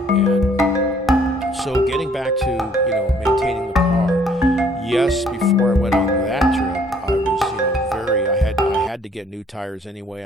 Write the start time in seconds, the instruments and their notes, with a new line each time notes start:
Already playing: balafon D5
0.09 balafon G3
0.26 balafon B4
0.42 calabash thump
0.59 balafon D4 E5, calabash click
0.75 balafon C5
1.09 balafon C4, calabash thump, calabash click
1.26 calabash click
1.42 balafon F5
1.59 calabash click
1.75 balafon G4, calabash thump, calabash click
1.92 balafon C6
2.25 balafon C5
2.41 balafon G5, calabash thump
2.60 calabash click
2.74 balafon C5
2.92 balafon E5
3.09 calabash thump
3.25 balafon G4 A5, calabash click
3.42 balafon F5
3.76 balafon F3, calabash thump, calabash click
3.93 calabash click
4.08 balafon B4
4.27 calabash click
4.42 balafon C4, calabash thump
4.58 balafon F5, calabash click
4.92 balafon F4
5.08 balafon D5, calabash thump
5.26 calabash click
5.41 balafon G3, calabash click
5.59 balafon B4
5.75 calabash thump
5.92 balafon D4 E5, calabash click
6.08 balafon C5, calabash click
6.41 balafon C4, calabash thump, calabash click
6.58 balafon G5, calabash click
6.75 balafon F5
6.92 calabash click
7.08 balafon G4, calabash thump, calabash click
7.26 balafon A5
7.42 calabash click
7.59 balafon C5
7.74 balafon G5, calabash thump
7.92 calabash click
8.07 balafon C5
8.26 balafon C5
8.41 calabash thump
8.58 balafon G4, calabash click
8.74 balafon A5